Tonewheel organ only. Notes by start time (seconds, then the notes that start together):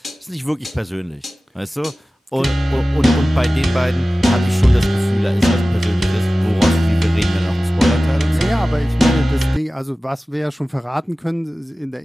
2.44 C#2
3.03 D#2
3.63 F2
4.23 F#2
4.83 G2
5.42 F2
6.02 F#2
6.62 E2
7.22 F2
7.81 D#2
8.41 A#1
9.01 C2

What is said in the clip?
ist nicht wirklich persönlich. Weißt du? Und, und, und, und bei den beiden hatte ich schon das Gefühl, da ist was Persönliches, woraus, wie wir reden wir dann auch im Spoiler-Teil und so. Naja, aber ich meine, das Ding, also was wir ja schon verraten können, in der